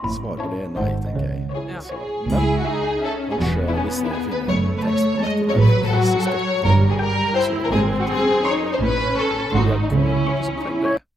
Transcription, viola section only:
X:1
M:3/4
L:1/16
Q:1/4=165
K:C#m
V:1 name="Viola section"
z4 C4 D4 | z4 E4 E4 | E4 D4 C4 | B,12 |
A,8 G,4 | F,12 | =G,8 E4 | ^B,8 D4 |
C8 D4 | E4 E3 D E4 |]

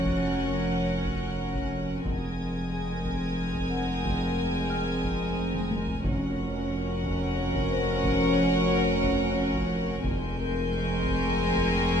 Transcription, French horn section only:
X:1
M:3/4
L:1/8
Q:1/4=90
K:Gblyd
V:1 name="French horn section"
[DG]6 | [A,C]6- | [A,C]6 | [DG]6- |
[DG]6 | [A,C]6 |]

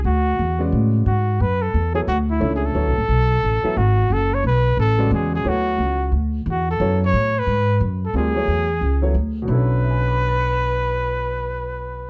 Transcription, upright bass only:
X:1
M:4/4
L:1/8
Q:"Swing" 1/4=178
K:Bdor
V:1 name="Upright bass" clef=bass
D,,2 E,,2 A,,2 G,,2 | F,,2 E,,2 D,,2 C,,2 | (3D,, B,,, A,,, B,,,2 A,,, z G,,,2 | F,,,2 B,,,2 A,,,2 E,,2 |
D,,2 C,,2 D,,2 E,,2 | F,,2 A,,2 G,,2 F,,2 | D,,2 E,,2 C,,2 D,,2 | B,,,8- |
B,,,8 |]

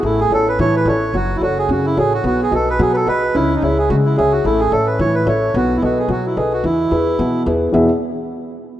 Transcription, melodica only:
X:1
M:4/4
L:1/16
Q:"Swing" 1/4=218
K:E
V:1 name="Melodica"
E2 G2 A2 B2 c2 B2 c4 | F3 E F2 G2 F2 E2 G2 F2 | F2 G2 A2 B2 G3/2 B/2 A2 B4 | E3 D E2 G2 F2 E2 G2 F2 |
E2 G2 A2 B2 c2 B2 c4 | F3 E F2 G2 F2 E2 G2 F2 | E12 z4 | z16 |]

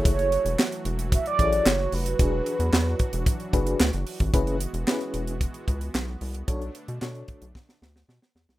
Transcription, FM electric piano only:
X:1
M:4/4
L:1/8
Q:1/4=112
K:F#m
V:1 name="FM electric piano"
[EGAc]2 z3 [EGAc] z2 | [DFGB]2 z3 [DFGB] z2 | [CEGB] z [CEGB]2 z4 | [DFAc] z [DFAc]2 z4 |]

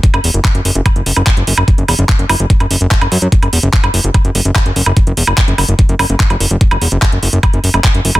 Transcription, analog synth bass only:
X:1
M:4/4
L:1/16
Q:1/4=146
K:Edor
V:1 name="Analog synth bass" clef=bass
z F,,, E,,, F,,, z F,,, F,,, F,,, z F,,, F,,, F,,, z F,,, F,,, F,,, | z F,,, E,,, F,,, z F,,, F,,, F,,, z F,,, F,,, F,,, z F,,, F,, F,, | z F,,, E,,, F,,, z F,,, F,,, F,,, z F,,, F,,, F,,, z F,,, F,,, F,,, | z F,,, E,,, F,,, z F,,, F,,, F,,, z F,,, F,,, F,,, z F,,, F,,, F,,, |
z F,,, E,,, F,,, z F,,, F,,, F,,, z F,,, F,,, F,,, z F,,, F,,, F,,, |]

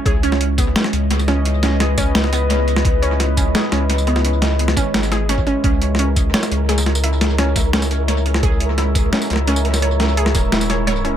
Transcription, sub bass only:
X:1
M:4/4
L:1/8
Q:1/4=172
K:C#dor
V:1 name="Sub bass" clef=bass
C,,4 z C,,3- | C,,3 C,,4- C,, | C,,4 z C,,3- | C,,3 G,,,4 z |
C,,4 z C,,3- | C,,3 C,,4- C,, | C,,4 z C,,3- | C,,3 D,,,4- D,,, |]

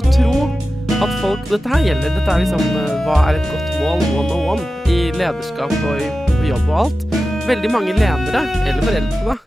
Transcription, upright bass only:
X:1
M:11/8
L:1/8
Q:1/4=106
K:G#m
V:1 name="Upright bass" clef=bass
C,, G,,,4 z C,,2 B,,,3 | D,, D,,4 z D,3 D,,2 | G,,, D,,4 z G,,,2 F,,,3 |]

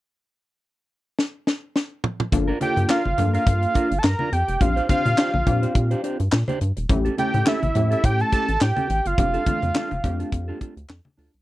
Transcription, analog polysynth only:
X:1
M:4/4
L:1/16
Q:"Swing 16ths" 1/4=105
K:Gdor
V:1 name="Analog polysynth"
z16 | [B,DFA]2 [B,DFA]2 z2 [B,DFA]4- [B,DFA] z4 z | [CDFG]2 [CDFG]2 z2 [CDFG]4- [CDFG] z4 z | [A,^CEG]2 [A,CEA]2 z2 [A,CEG]4- [A,CEG] z4 z |
[A,CDG]2 [E,A,CD]2 z2 [A,CDG]4- [A,CDG] z4 z |]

